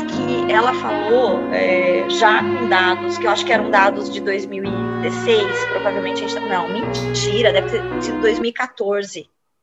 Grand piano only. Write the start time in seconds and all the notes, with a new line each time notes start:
Already playing: A#3 C#4
0.12 G#1
1.26 G#3 B3 C#4
2.40 G#2
3.53 G#3 B3 C#4
4.64 A#1
5.75 C#4
6.82 B1
7.91 B3 D#4